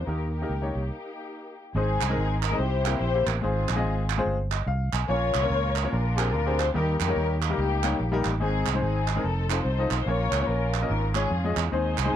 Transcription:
0.06 D#2 D#3 A#3 D#4 G4 A#4
0.32 D#4 G4 A#4
0.41 A#3 D#4 G4 A#4
0.49 C#2
0.61 A#3 D#4 G4 C#5
0.75 C2 A#3 D#4 G4
1.75 G#1 G#2 G#3 C4 D#4 G#4 C5
2.01 C2, clap
2.09 G#3 C4 D#4 G#4 A#4
2.17 G#1
2.43 A#4, clap
2.51 G#3 C4 D#4 G#4 D#5
2.57 C2 C3 E4 G4 C5
2.85 A#3 C4 E4 G4 A#4, clap
2.99 A#1 C5
3.14 A#3 C4 E4 G4 C5
3.26 A1 A#4, clap
3.41 G#1 G#2 G#3 C4 F4 G#4 C5
3.69 A#1, clap
3.75 G#3 C4 F4 G#4 D#5
3.84 G#1
4.10 clap
4.17 G#3 C4 F4 G#4 C5
4.25 G1
4.52 D#5, clap
4.67 C2 F5
4.93 B1 G#5, clap
5.09 A#1 A#2 A#3 C#4 F4 A#4 C#5
5.34 C2, clap
5.41 A#3 C#4 F4 A#4 C#5
5.50 C#2
5.76 clap
5.83 A#3 C#4 F4 A#4 C#5
5.92 A#1 A#2 D4 F4 A#4
6.16 C4 D4 G4 G#4 A#4, clap
6.33 D2 A#4
6.46 C4 D4 G4 G#4 C5
6.59 C5, clap
6.74 D#2 D#3 G3 A#3 D#4 G4 A#4
7.00 F2 D#4 G4 A#4, clap
7.08 G3 A#3 D#4 G4 C#5
7.16 D#2
7.42 A#3 D#4 G4, clap
7.49 G3 A#3 D#4 G4 A#4
7.58 C#2
7.83 G3 A#3 D#4 G4 C#5, clap
8.00 A#1
8.12 G3 A#3 D#4 G4 A#4
8.25 A1, clap
8.40 G#1 G#2 G#3 C4 D#4 G#4 C5
8.66 C2, clap
8.73 G#3 C4 D#4 G#4 C5
8.81 G#1 C4 D#4 G#4
9.08 clap
9.15 G#3 C4 D#4 G#4 A#4
9.24 F1 C4 D#4 A4
9.49 C4 D#4 F4 A4 C5, clap
9.58 D#4 A4 C5
9.65 C2
9.78 C4 D#4 F4 A4 D#5
9.91 B1 C5, clap
10.06 A#1 A#2 A#3 C#4 F4 A#4 C#5
10.32 C#2, clap
10.40 A#3 C#4 F4 A#4 C#5
10.47 A#1 C#4 F4 A#4
10.74 clap
10.81 A#3 C#4 F4 A#4 D#5
10.88 G#1 G#2 C#4 F4 A#4
11.15 G#3 C#4 F4 G#4 C#5, clap
11.31 F2
11.44 G#3 C#4 F4 G#4 D#5
11.56 E2, clap
11.72 D#2 D#3 G#3 C4 D#4 G#4 C5
11.98 C2, clap
12.05 G#3 C4 D#4 G#4 C5

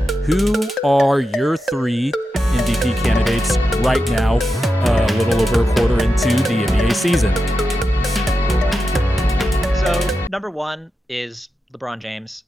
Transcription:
Already playing: F#1
0.09 A4, closed hi-hat
0.32 G#4, closed hi-hat
0.39 closed hi-hat
0.47 closed hi-hat
0.54 A4, closed hi-hat
0.62 closed hi-hat
0.70 closed hi-hat
0.77 B4
1.00 C#5
1.34 D5
1.68 B4
2.13 A4
2.34 F#1 C#3 F#3 A3 F#4 A4 C#5, kick, closed hi-hat, crash
2.59 D5, closed hi-hat
2.67 closed hi-hat
2.74 closed hi-hat
2.81 F#2 B4, closed hi-hat
2.93 F#1
3.03 F#1 F#3 F#4 A4 E5, kick, closed hi-hat
3.14 F#3 F#4 A4 C#5 E5
3.27 C#5, snare, clap, closed hi-hat
3.33 closed hi-hat
3.39 closed hi-hat
3.44 F#3, closed hi-hat
3.49 F#1 F#4 A4 B4 E5, kick, closed hi-hat
3.72 A4, closed hi-hat
3.84 closed hi-hat
3.95 F#2 G#4, closed hi-hat
4.07 F#1, closed hi-hat
4.18 F#1 E4 A4, kick, closed hi-hat
4.40 B4, open hi-hat
4.52 C#3
4.63 F#2 C#5, closed hi-hat
4.84 F#2 F#3 F#4 A4 C#5, kick, closed hi-hat
4.95 F#3 F#4 A4 C#5 D5
5.09 C#5, snare, clap, closed hi-hat
5.20 closed hi-hat
5.30 E1 F#3 F#4 A4 B4 C#5, closed hi-hat
5.39 closed hi-hat
5.47 closed hi-hat
5.54 C#2 A4, kick, closed hi-hat
5.75 F#1 F#3 F#4 A4 B4 C#5, kick, snare, clap, closed hi-hat
5.98 F#1 F#3 F#4 A4 C#5, kick, closed hi-hat
6.22 F#2 D5, closed hi-hat
6.30 closed hi-hat
6.38 closed hi-hat
6.45 B4, closed hi-hat
6.66 F#1 F#3 F#4 A4 E5, kick, closed hi-hat
6.77 F#3 F#4 A4 C#5
6.91 C#5, snare, clap, closed hi-hat
6.96 closed hi-hat
7.02 closed hi-hat
7.08 F#3, closed hi-hat
7.13 F#1 F#4 A4 B4 E5, kick, closed hi-hat
7.36 A4, closed hi-hat
7.48 closed hi-hat
7.59 G#4, closed hi-hat
7.70 closed hi-hat
7.81 F#1 A4, kick, closed hi-hat
8.04 B4, closed hi-hat, open hi-hat
8.16 snare, closed hi-hat
8.27 F#1 C#5, closed hi-hat
8.48 F#1 F#3 F#4 A4 B4, kick, closed hi-hat
8.59 F#3 F#4 A4 D5 E5
8.73 snare, clap, closed hi-hat
8.80 closed hi-hat
8.88 closed hi-hat
8.93 F#2 F#3 F#4 A4 B4 C#5, kick, closed hi-hat
9.18 F#1, kick, closed hi-hat
9.29 closed hi-hat
9.39 F#1 F#3 F#4 A4 E5, kick, snare, clap, closed hi-hat
9.52 closed hi-hat
9.62 F#1 F#3 F#4 A4 C#5, kick, closed hi-hat
9.86 D5, closed hi-hat
9.94 closed hi-hat
10.01 closed hi-hat
10.09 F#2 B4, closed hi-hat
10.20 F#1

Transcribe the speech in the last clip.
who are your three MVP candidates right now, uh, a little over a quarter into the NBA season. So, number one is LeBron James.